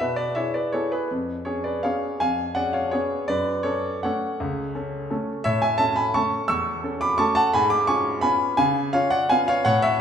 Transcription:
0.00 B2 B4 E5
0.16 B4 D5
0.35 E4 G#4 C#5 E5
0.54 B4 D5
0.72 B3 E4 G#4 A4 C#5
0.92 G#4 B4
1.11 F2
1.45 C#4 G#4 C#5
1.64 B4 D5
1.83 B3 C#4 G#4 C#5 F5
2.20 F2 F5 G#5
2.55 C#4 G#4 D5 F#5
2.73 C#5 F5
2.91 B3 C#4 G#4 C#5
3.28 F#2 B4 D5
3.63 C#4 A4 C#5
4.03 A3 C#4 A4 C#5 F#5
4.40 C#2
4.75 C#4 A4
5.10 A3 C#4 A4
5.44 A2 C#5 E5
5.62 E5 G#5
5.78 C#4 A4 E5 A5
5.96 G#5 B5
6.14 A3 C#4 A4 A5 C#6
6.48 E2 C#6 E6
6.84 C#4 A4
7.01 B5 D6
7.18 A3 C#4 A4 A5 C#6
7.35 F#5 A5
7.53 G#2 G#5 B5
7.70 B5 D6
7.87 C#4 F4 G#5 C#6
8.21 B3 C#4 F4 G#5 B5
8.57 C#3 F5 G#5
8.93 C#4 F4 C#5 F5
9.10 D5 F#5
9.29 B3 C#4 F4 F5 G#5
9.48 C#5 F5
9.65 A2 C#5 F#5
9.82 C#5 E5

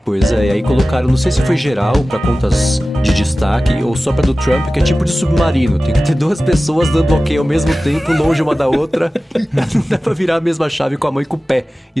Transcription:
0.20 C2 C3 A#3 D#4 G4 A#4 C5 D#5, kick, closed hi-hat
0.37 muted clean electric guitar stroke, closed hi-hat
0.50 muted clean electric guitar stroke, closed hi-hat, muted conga
0.64 C2 G4 A#4 D#5, closed hi-hat
0.79 D#2 G4 A#4 D#5, kick, snare, clap, high conga
0.94 muted clean electric guitar stroke, closed hi-hat
1.08 C2, muted clean electric guitar stroke, closed hi-hat, muted conga, low conga
1.24 G4 A#4 D#5, closed hi-hat
1.37 C3 G4 A#4 D#5, kick, closed hi-hat, low conga
1.52 muted clean electric guitar stroke, closed hi-hat
1.66 muted clean electric guitar stroke, closed hi-hat, muted conga
1.80 A#2 G4 A#4 D#5, closed hi-hat
1.94 C3, kick, snare, clap, high conga
2.10 G4 A#4 D#5, closed hi-hat
2.23 C2 G4 A#4 D#5, open hi-hat, high conga
2.39 B1, muted clean electric guitar stroke, closed hi-hat
2.50 C2 C3 A#3 D#4 G4 A#4 C5 D#5, kick, closed hi-hat
2.66 muted clean electric guitar stroke, closed hi-hat
2.80 muted clean electric guitar stroke, snare, closed hi-hat, muted conga
2.95 C2 G4 A#4 D#5, closed hi-hat
3.08 D#2 G4 A#4 D#5, kick, snare, clap, high conga
3.23 muted clean electric guitar stroke, closed hi-hat
3.37 C2, muted clean electric guitar stroke, closed hi-hat, muted conga, low conga
3.52 G4 A#4 D#5, closed hi-hat
3.65 C3 G4 A#4 D#5, kick, closed hi-hat
3.81 muted clean electric guitar stroke, closed hi-hat
3.93 muted clean electric guitar stroke, closed hi-hat, low conga
4.08 C2 G4 A#4 D#5, closed hi-hat
4.22 C2, muted clean electric guitar stroke, kick, snare, clap, high conga
4.38 G4 A#4 D#5 A#5, closed hi-hat
4.50 C#2 G4 A#4 D#5 G5, open hi-hat, high conga
4.66 D#5, muted clean electric guitar stroke, closed hi-hat
4.79 D2 D3 A3 F4 C5 D5, kick, closed hi-hat
4.95 muted clean electric guitar stroke, closed hi-hat
5.08 muted clean electric guitar stroke, snare, closed hi-hat, muted conga
5.23 D2 F4 C5 D5, closed hi-hat
5.37 F2 F4 C5 D5, kick, snare, clap, high conga
5.52 muted clean electric guitar stroke, closed hi-hat
5.66 D2, muted clean electric guitar stroke, closed hi-hat, muted conga, low conga
5.80 F4 C5 D5, closed hi-hat
5.94 D3 F4 C5 D5, kick, closed hi-hat, low conga
6.09 closed hi-hat
6.23 muted clean electric guitar stroke, closed hi-hat
6.38 C3 F4 C5 D5, closed hi-hat
6.51 D3, muted clean electric guitar stroke, kick, snare, clap, high conga
6.68 muted clean electric guitar stroke, closed hi-hat
6.80 D2 F4 C5 D5, open hi-hat, high conga
6.96 C#2 F4 C5 D5, closed hi-hat
7.08 D2 D3 A3 F4 C5 D5, kick, closed hi-hat
7.25 muted clean electric guitar stroke, closed hi-hat
7.38 muted clean electric guitar stroke, closed hi-hat, muted conga
7.53 D2 F4 C5 D5, closed hi-hat
7.67 F2 F4 C5 D5, kick, snare, clap, high conga
7.82 muted clean electric guitar stroke, closed hi-hat
7.95 C2, muted clean electric guitar stroke, closed hi-hat, muted conga, low conga
8.10 F4 C5 D5, closed hi-hat
8.23 C3 F4 C5 D5, kick, closed hi-hat
8.38 muted clean electric guitar stroke, closed hi-hat
8.53 D2 D3 A3 F4 C5, muted clean electric guitar stroke, closed hi-hat, muted conga, low conga
8.67 D2 F4 C5 D5, closed hi-hat
8.81 kick, snare, clap, high conga
8.95 D3 F4 C5 D5, closed hi-hat
9.09 F4 C5 D5, open hi-hat, high conga
9.26 C#2

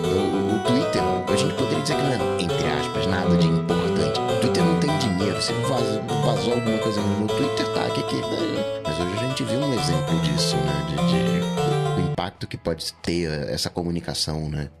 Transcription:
0.04 F#2 F#4 A4
0.18 G4
0.33 G2
0.49 F#4
0.65 A2 E4 B4
0.81 D#4
0.97 F#2 B3
1.28 G2 C4 A4
1.43 D4
1.57 A2 E4
1.74 F4
1.90 B2 E4 G4
2.04 D4
2.19 G2 C4
2.49 C#3 C#4 A4
2.63 B2
2.79 E4
2.94 A2
3.09 G2
3.24 F2
3.39 E2
3.70 F2 D4 B4
3.84 G2
4.00 A2
4.15 B2
4.29 A2 C4 C5
4.43 G2
4.59 F2 B3 D5
4.88 G2 E4 G5
5.02 F5
5.20 A2 D4
5.35 E5
5.48 A#2 D5
5.64 C5
5.77 C3 A4
6.09 D3 A#4
6.23 C5
6.36 A#2 D5
6.51 E5
6.66 A2 D5
6.82 C5
6.97 G2 A#4
7.28 A2 E4 A4
7.43 F4
7.58 E4
7.74 D4
7.90 E4
8.08 F4
8.23 E4
8.39 D4
8.56 C#4
8.85 E4
9.00 F4
9.17 E4
9.30 D4
9.47 C#4
9.62 E4
9.77 D3 A4 D5
9.93 C5
10.08 E3 A#4
10.23 A#4
10.38 A4 C5
10.52 G4
10.68 E4
10.98 F3 F4 D5
11.12 G4
11.27 A4
11.42 A#4
11.57 D3 A4 F5
11.72 G4
11.85 F4

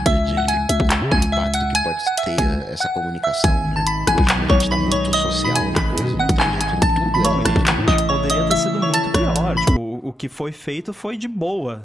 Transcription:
0.06 C#2 E5 E6, kick, closed hi-hat
0.37 F#5 F#6
0.48 G#5 G#6, closed hi-hat
0.69 C#2 E5 E6, closed hi-hat
0.80 C#2, kick
0.90 clap, closed hi-hat
1.01 C#3
1.11 C#2 G#5 G#6, kick
1.22 closed hi-hat
1.32 E5 E6
1.54 F#5 F#6, closed hi-hat
1.75 G#5 G#6, closed hi-hat
2.07 F#5 F#6
2.17 E5 E6, closed hi-hat
2.38 C#2 G#5 G#6, kick, closed hi-hat
2.80 F#5 F#6
3.24 E5 E6
3.44 G#1 B2 D#3 G#3 D#4 G#5 G#6, kick, closed hi-hat
3.76 A5 A6
3.87 B5 B6, closed hi-hat
4.07 G#1 G#5 G#6, cross-stick, closed hi-hat
4.18 B1, kick
4.28 clap, closed hi-hat
4.49 B1 C#5 C#6, kick
4.60 closed hi-hat
4.71 B5 B6
4.92 C#5 C#6, closed hi-hat
5.13 D#5 D#6, closed hi-hat
5.44 B2 B5 B6
5.55 G#5 G#6, closed hi-hat
5.60 B1
5.76 G#1 B5 B6, kick, cross-stick, clap, closed hi-hat
5.97 B2, closed hi-hat
6.13 G#1
6.19 F#5 F#6
6.29 G#1, kick, closed hi-hat
6.39 G#5 G#6, clap
6.61 G#5 G#6, closed hi-hat
6.71 B1
6.82 A1 C#3 E3 A3 E4 A5 A6, kick, closed hi-hat
7.14 B5 B6
7.25 C#5 C#6, closed hi-hat
7.45 A1 A5 A6, cross-stick, closed hi-hat
7.56 A1, kick
7.66 clap, closed hi-hat
7.77 A2
7.88 A1 D#5 D#6, kick
7.98 closed hi-hat
8.09 C#5 C#6
8.30 D#5 D#6, closed hi-hat
8.51 E5 E6, closed hi-hat
8.82 C#5 C#6
8.93 A5 A6, closed hi-hat
9.14 A1 C#5 C#6, kick, cross-stick, closed hi-hat
9.36 closed hi-hat
9.57 B5 B6
9.67 E2, kick, closed hi-hat

